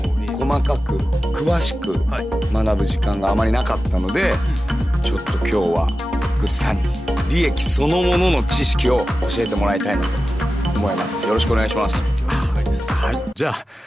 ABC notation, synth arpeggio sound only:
X:1
M:4/4
L:1/16
Q:"Swing 16ths" 1/4=126
K:Bbm
V:1 name="Synth arpeggio sound"
z2 B, B, z3 B, z F, z B z2 C z | z2 B, B, z3 B, z F, z A, z2 A, z | z2 B, B, z3 B, z F, z B z2 C z | z2 B, B, z3 B, z F, z B z2 C z |
z2 B, B, z3 B, z F, z B z2 C z | z2 B, B, z3 B, z F, B, B, z B B z | z2 B, B, z3 B, z F, z B z2 C z |]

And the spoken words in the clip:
細かく詳しくはい。学ぶ時間があまりなかったので、ちょっと今日はぐっさんに利益そのものの知識を教えてもらいたいなと思います。よろしくお願いします。興味深いです。はい。じゃあ